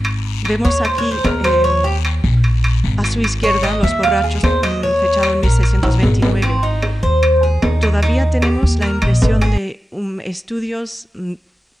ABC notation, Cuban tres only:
X:1
M:4/4
L:1/8
Q:1/4=150
K:Ab
V:1 name="Cuban tres"
z3 d (3c d c B c | d G z6 | z d e _f =f A c e | d3 B3 z2 |
C E2 c2 A E2 | E2 G2 B e2 A |]